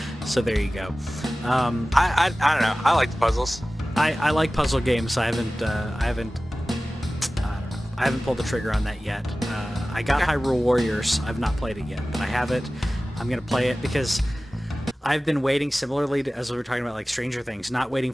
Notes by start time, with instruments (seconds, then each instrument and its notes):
Already playing: picked electric bass D2
0.21 picked electric bass D2, floor tom, tambourine
0.56 kick, floor tom, tambourine
0.90 picked electric bass D2
1.07 floor tom
1.23 picked electric bass D2, snare, tambourine
1.58 picked electric bass D2, floor tom, tambourine
1.92 picked electric bass A1, kick, floor tom, tambourine
2.26 picked electric bass A1, tambourine
2.60 picked electric bass A1, snare, tambourine
2.94 picked electric bass A1, floor tom, tambourine
3.28 kick, floor tom, tambourine
3.62 picked electric bass A1
3.79 floor tom
3.96 picked electric bass A1, snare, tambourine
4.30 picked electric bass A1, floor tom, tambourine
4.64 picked electric bass E1, kick, floor tom, tambourine
4.98 picked electric bass E1, tambourine
5.33 picked electric bass E1, snare, tambourine
5.66 picked electric bass E1, floor tom, tambourine
6.01 kick, floor tom, tambourine
6.35 picked electric bass E1
6.52 floor tom
6.69 picked electric bass E1, snare, tambourine
7.03 picked electric bass E1, floor tom, tambourine
7.37 picked electric bass A1, kick, floor tom, tambourine
7.71 picked electric bass A1, tambourine
8.05 picked electric bass A1, snare, tambourine
8.39 picked electric bass A1, floor tom, tambourine
8.74 kick, tambourine
9.07 picked electric bass A1
9.25 floor tom
9.41 picked electric bass A1, snare, tambourine
9.75 picked electric bass A1, floor tom, tambourine
10.10 picked electric bass D2, kick, floor tom, tambourine
10.44 picked electric bass D2, tambourine
10.78 picked electric bass D2, snare, tambourine
11.12 picked electric bass D2, floor tom, tambourine
11.46 kick, floor tom, tambourine
11.81 picked electric bass D2
11.97 floor tom
12.14 picked electric bass D2, snare, tambourine
12.48 picked electric bass D2, floor tom, tambourine
12.83 picked electric bass A1, kick, floor tom, tambourine
13.17 picked electric bass A1, tambourine
13.51 picked electric bass A1, snare, tambourine
13.85 picked electric bass A1, floor tom, tambourine
14.19 kick, tambourine
14.53 picked electric bass A1
14.70 floor tom
14.87 picked electric bass A1, snare, tambourine